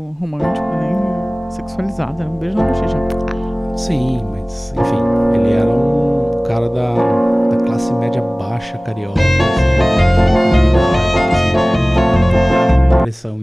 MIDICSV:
0, 0, Header, 1, 4, 480
1, 0, Start_track
1, 0, Tempo, 396825
1, 502, Time_signature, 11, 3, 24, 8
1, 15784, End_track
2, 0, Start_track
2, 0, Title_t, "Violin"
2, 0, Program_c, 0, 40
2, 11097, Note_on_c, 0, 72, 100
2, 11368, Note_on_c, 0, 73, 81
2, 11386, Note_off_c, 0, 72, 0
2, 11597, Note_on_c, 0, 72, 82
2, 11616, Note_off_c, 0, 73, 0
2, 11863, Note_on_c, 0, 75, 89
2, 11881, Note_off_c, 0, 72, 0
2, 12081, Note_on_c, 0, 77, 81
2, 12099, Note_off_c, 0, 75, 0
2, 12422, Note_on_c, 0, 78, 70
2, 12441, Note_off_c, 0, 77, 0
2, 12525, Note_on_c, 0, 77, 87
2, 12543, Note_off_c, 0, 78, 0
2, 12744, Note_on_c, 0, 75, 78
2, 12762, Note_off_c, 0, 77, 0
2, 13006, Note_off_c, 0, 75, 0
2, 13016, Note_on_c, 0, 73, 79
2, 13237, Note_on_c, 0, 75, 90
2, 13255, Note_off_c, 0, 73, 0
2, 13501, Note_on_c, 0, 77, 83
2, 13519, Note_off_c, 0, 75, 0
2, 13650, Note_off_c, 0, 77, 0
2, 13658, Note_on_c, 0, 77, 60
2, 13717, Note_on_c, 0, 75, 92
2, 13735, Note_off_c, 0, 77, 0
2, 13982, Note_off_c, 0, 75, 0
2, 13997, Note_on_c, 0, 73, 64
2, 14206, Note_on_c, 0, 75, 72
2, 14224, Note_off_c, 0, 73, 0
2, 14487, Note_on_c, 0, 73, 62
2, 14505, Note_off_c, 0, 75, 0
2, 14711, Note_on_c, 0, 72, 59
2, 14729, Note_off_c, 0, 73, 0
2, 14782, Note_on_c, 0, 73, 54
2, 14800, Note_off_c, 0, 72, 0
2, 14880, Note_on_c, 0, 72, 82
2, 14898, Note_off_c, 0, 73, 0
2, 15364, Note_off_c, 0, 72, 0
2, 15784, End_track
3, 0, Start_track
3, 0, Title_t, "Hammered dulcimer"
3, 0, Program_c, 1, 15
3, 478, Note_on_c, 1, 53, 57
3, 494, Note_on_c, 1, 57, 49
3, 516, Note_on_c, 1, 60, 53
3, 528, Note_on_c, 1, 65, 66
3, 3093, Note_off_c, 1, 53, 0
3, 3107, Note_on_c, 1, 53, 62
3, 3113, Note_off_c, 1, 57, 0
3, 3118, Note_on_c, 1, 57, 48
3, 3133, Note_off_c, 1, 60, 0
3, 3138, Note_on_c, 1, 60, 61
3, 3141, Note_off_c, 1, 65, 0
3, 3145, Note_on_c, 1, 65, 70
3, 5750, Note_off_c, 1, 53, 0
3, 5765, Note_on_c, 1, 53, 59
3, 5773, Note_on_c, 1, 58, 59
3, 5783, Note_on_c, 1, 61, 54
3, 5797, Note_off_c, 1, 65, 0
3, 5802, Note_on_c, 1, 65, 72
3, 5846, Note_off_c, 1, 57, 0
3, 5855, Note_off_c, 1, 60, 0
3, 8399, Note_off_c, 1, 53, 0
3, 8413, Note_on_c, 1, 53, 60
3, 8417, Note_off_c, 1, 58, 0
3, 8422, Note_on_c, 1, 58, 59
3, 8438, Note_off_c, 1, 61, 0
3, 8443, Note_on_c, 1, 61, 56
3, 8453, Note_off_c, 1, 65, 0
3, 8458, Note_on_c, 1, 65, 68
3, 11138, Note_off_c, 1, 53, 0
3, 11358, Note_on_c, 1, 53, 56
3, 11365, Note_on_c, 1, 57, 50
3, 11371, Note_off_c, 1, 65, 0
3, 11373, Note_on_c, 1, 60, 53
3, 11376, Note_on_c, 1, 65, 59
3, 11438, Note_off_c, 1, 58, 0
3, 11446, Note_off_c, 1, 61, 0
3, 11511, Note_off_c, 1, 57, 0
3, 11515, Note_off_c, 1, 60, 0
3, 11516, Note_off_c, 1, 65, 0
3, 11815, Note_off_c, 1, 53, 0
3, 11829, Note_on_c, 1, 53, 55
3, 11833, Note_on_c, 1, 57, 50
3, 11840, Note_on_c, 1, 60, 44
3, 11849, Note_on_c, 1, 65, 71
3, 11990, Note_off_c, 1, 57, 0
3, 11993, Note_off_c, 1, 60, 0
3, 11998, Note_off_c, 1, 65, 0
3, 12280, Note_off_c, 1, 53, 0
3, 12294, Note_on_c, 1, 53, 59
3, 12296, Note_on_c, 1, 57, 45
3, 12307, Note_on_c, 1, 60, 42
3, 12319, Note_on_c, 1, 65, 59
3, 12450, Note_off_c, 1, 57, 0
3, 12455, Note_off_c, 1, 60, 0
3, 12461, Note_off_c, 1, 65, 0
3, 12475, Note_off_c, 1, 53, 0
3, 12490, Note_on_c, 1, 53, 55
3, 12499, Note_on_c, 1, 57, 53
3, 12510, Note_on_c, 1, 65, 61
3, 12511, Note_on_c, 1, 60, 52
3, 12657, Note_off_c, 1, 57, 0
3, 12663, Note_off_c, 1, 65, 0
3, 12664, Note_off_c, 1, 60, 0
3, 12964, Note_off_c, 1, 53, 0
3, 12978, Note_on_c, 1, 53, 63
3, 12992, Note_on_c, 1, 57, 53
3, 12999, Note_on_c, 1, 60, 46
3, 13006, Note_on_c, 1, 65, 56
3, 13150, Note_off_c, 1, 57, 0
3, 13153, Note_off_c, 1, 60, 0
3, 13157, Note_off_c, 1, 65, 0
3, 13448, Note_off_c, 1, 53, 0
3, 13462, Note_on_c, 1, 53, 56
3, 13470, Note_on_c, 1, 57, 57
3, 13479, Note_on_c, 1, 60, 52
3, 13486, Note_on_c, 1, 65, 63
3, 13634, Note_off_c, 1, 57, 0
3, 13638, Note_off_c, 1, 60, 0
3, 13642, Note_off_c, 1, 65, 0
3, 13943, Note_off_c, 1, 53, 0
3, 13955, Note_on_c, 1, 57, 54
3, 13957, Note_on_c, 1, 53, 62
3, 13974, Note_on_c, 1, 60, 50
3, 13977, Note_on_c, 1, 65, 57
3, 14121, Note_off_c, 1, 57, 0
3, 14130, Note_off_c, 1, 60, 0
3, 14131, Note_off_c, 1, 65, 0
3, 14442, Note_off_c, 1, 53, 0
3, 14457, Note_on_c, 1, 53, 53
3, 14463, Note_on_c, 1, 60, 50
3, 14464, Note_on_c, 1, 57, 59
3, 14478, Note_on_c, 1, 65, 67
3, 14619, Note_off_c, 1, 60, 0
3, 14620, Note_off_c, 1, 57, 0
3, 14627, Note_off_c, 1, 65, 0
3, 14896, Note_off_c, 1, 53, 0
3, 14911, Note_on_c, 1, 53, 57
3, 14921, Note_on_c, 1, 57, 50
3, 14924, Note_on_c, 1, 60, 45
3, 14940, Note_on_c, 1, 65, 58
3, 15076, Note_off_c, 1, 57, 0
3, 15077, Note_off_c, 1, 60, 0
3, 15086, Note_off_c, 1, 65, 0
3, 15101, Note_off_c, 1, 53, 0
3, 15115, Note_on_c, 1, 53, 60
3, 15119, Note_on_c, 1, 57, 51
3, 15126, Note_on_c, 1, 60, 47
3, 15144, Note_on_c, 1, 65, 74
3, 15281, Note_off_c, 1, 57, 0
3, 15285, Note_off_c, 1, 60, 0
3, 15294, Note_off_c, 1, 65, 0
3, 15592, Note_off_c, 1, 53, 0
3, 15606, Note_on_c, 1, 53, 68
3, 15606, Note_on_c, 1, 57, 59
3, 15613, Note_on_c, 1, 60, 57
3, 15629, Note_on_c, 1, 65, 82
3, 15770, Note_off_c, 1, 57, 0
3, 15774, Note_off_c, 1, 60, 0
3, 15782, Note_off_c, 1, 65, 0
3, 15784, Note_off_c, 1, 53, 0
3, 15784, End_track
4, 0, Start_track
4, 0, Title_t, "Upright bass"
4, 0, Program_c, 2, 32
4, 506, Note_on_c, 2, 29, 53
4, 3100, Note_off_c, 2, 29, 0
4, 3132, Note_on_c, 2, 29, 55
4, 5736, Note_off_c, 2, 29, 0
4, 5778, Note_on_c, 2, 34, 58
4, 8381, Note_off_c, 2, 34, 0
4, 11076, Note_on_c, 2, 29, 82
4, 11370, Note_off_c, 2, 29, 0
4, 11567, Note_on_c, 2, 36, 78
4, 11861, Note_off_c, 2, 36, 0
4, 12051, Note_on_c, 2, 29, 82
4, 12456, Note_off_c, 2, 29, 0
4, 12718, Note_on_c, 2, 36, 83
4, 13015, Note_off_c, 2, 36, 0
4, 13202, Note_on_c, 2, 29, 68
4, 13501, Note_off_c, 2, 29, 0
4, 13696, Note_on_c, 2, 29, 81
4, 13993, Note_off_c, 2, 29, 0
4, 14195, Note_on_c, 2, 36, 74
4, 14489, Note_off_c, 2, 36, 0
4, 14678, Note_on_c, 2, 29, 81
4, 15083, Note_off_c, 2, 29, 0
4, 15352, Note_on_c, 2, 36, 86
4, 15647, Note_off_c, 2, 36, 0
4, 15784, End_track
0, 0, End_of_file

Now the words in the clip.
romântico nem sexualizado, era um beijo na bochecha. Ah, Sim, mas enfim, ele era um cara da, da classe média baixa carioca, assim, ele vivia em comunidades, assim, então tinha muita pressão